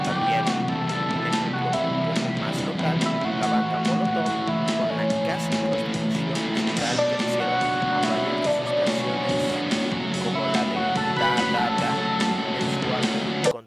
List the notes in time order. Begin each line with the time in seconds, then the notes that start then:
0.05 C2 C3 E3 G3 G5 D6, kick, open hi-hat
0.26 C2 C3 E3 G3 C4 E4
0.47 C2 C3 E3 F#5 C#6, snare, open hi-hat
0.68 C3 E3 G3 C4 E4 A5 E6, kick
0.88 C2 C3 E3 G3 A5 E6, kick, open hi-hat
1.09 E2 C3 E3 G3 C4 E4, kick
1.31 C2 C3 E3 G3, snare, open hi-hat
1.52 C3 E3 G3 C4 E4 F#5 C#6
1.73 C2 C3 E3 G3 E5 B5, kick, open hi-hat
1.94 C2 C3 E3 G3 C4 E4
2.14 C2 C3 E3, snare, open hi-hat
2.35 C3 E3 G3 C4 E4, kick
2.57 C2 C3 E3, kick, open hi-hat
2.78 E2 C3 E3 G3 C4 E4, kick
2.98 C2 C3 E3 G3, snare, open hi-hat
3.05 E5 B5
3.19 A1 A2 E3 A3 C#4 E4, kick
3.24 F#5 C#6
3.41 A1 A2 E3 A3, open hi-hat
3.63 A1 A2 E3 A3 C#4 E4
3.84 A1 A2 E3, snare, open hi-hat
4.05 A2 E3 A3 C#4 E4 F#5 C#6, kick
4.26 A1 A2 E3 A3, kick, open hi-hat
4.47 C#2 A2 E3 A3 C#4 E4 E5 B5, kick
4.67 A1 A2 E3 A3, snare, open hi-hat
4.90 A2 E3 A3 C#4 E4 C#5 G#5
5.10 A1 A2 E3 A3, kick, open hi-hat
5.30 A1 A2 E3 A3 C#4 E4
5.52 A1 A2 E3, snare, open hi-hat
5.72 A2 E3 A3 C#4 E4, kick
5.94 A1 A2 E3, kick, open hi-hat
6.15 C#2 A2 E3 A3 C#4 E4, kick
6.35 A1 A2 E3 A3, snare, open hi-hat
6.57 A2 E3 A3 C#4 E4, snare
6.67 snare
6.76 B1 B2 F#3 B3 D4 F#4, kick, open hi-hat, crash
6.97 B1 B3 D4 F#4 C#5 D5 A5
7.19 B1 F#3 B3 D4 F#4, snare, open hi-hat
7.40 B1 B2 F#3 B3 D4 F#4 C#5 F#5 C#6
7.60 B1 F#3 B3 D4 F#4, kick, open hi-hat
7.80 B1 B2 F#3 B3 D4 F#4, kick
8.02 B1 F#3 B3 D4 F#4 C#5 E5 B5, snare, open hi-hat
8.24 B1 B3 D4 F#4
8.44 B1 B2 F#3 B3 D4 F#4 D5 A5, kick, open hi-hat
8.65 B1 B3 D4 F#4 C#5 D5 A5
8.86 B1 F#3 B3 D4 F#4 C#5 G#5, snare, open hi-hat
9.07 B1 B2 F#3 B3 D4 F#4 C#5
9.28 F#2 F#3 B3 D4 F#4, kick, open hi-hat
9.48 F#1 B2 F#3 B3 D4 F#4, kick
9.70 G1 F#3 B3 D4 F#4 C#5, snare, open hi-hat
9.91 F#1 F#2 C#3 F#3 A3 C#4 F#4, kick
10.11 F#1 F#2 C#3 F#3 A3 C#4 F#4, open hi-hat
10.33 F#1 F#3 A3 C#4 F#4 C#5 E5 B5
10.53 F#1 F#3 A3 C#4 F#4 A4, snare, open hi-hat
10.73 F#1 F#2 C#3 F#3 A3 C#4 F#4 C#5 F#5 C#6
10.94 F#1 F#3 A3 C#4 F#4 A5 E6, kick, open hi-hat
11.14 F#1 F#2 C#3 F#3 A3 C#4 F#4 A4 B5 F#6, kick
11.34 F#1 F#3 A3 C#4 F#4 C#5, snare, open hi-hat
11.56 F#1 F#3 A3 C#4 F#4 A5 E6
11.77 F#1 F#2 C#3 F#3 A3 C#4 F#4, kick, open hi-hat
11.98 F#1 F#3 A3 C#4 F#4 C#5
12.18 F#1 F#3 A3 C#4 F#4 A4, snare, open hi-hat
12.39 F#1 F#2 C#3 F#3 A3 C#4 F#4 C#5
12.59 C#2 F#3 A3 C#4 F#4, kick, open hi-hat
12.81 C#2 F#2 C#3 F#3 A3 C#4 F#4 A4, kick
13.03 C#2 F#3 A3 C#4 F#4 C#5, snare, open hi-hat
13.23 D2 F#3 A3 C#4 F#4
13.43 E1 E2 B2 E3 G3 B3 E4 G4 B4 D5 A5, kick, open hi-hat, crash
13.48 G4